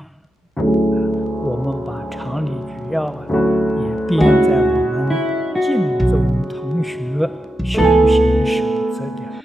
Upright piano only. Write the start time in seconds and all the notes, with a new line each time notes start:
0.57 D2 F#3 A3
0.62 C#4 E4
0.66 G#4
3.29 D2 F#3 A3 C#4 E4
3.34 F#4
4.18 G#3 C#4
4.24 E4 F#4
7.74 A3 B3
7.81 E4 G#5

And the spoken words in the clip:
啊，我们把《常理举要》啊，也编在我们晋宗同学修行守则的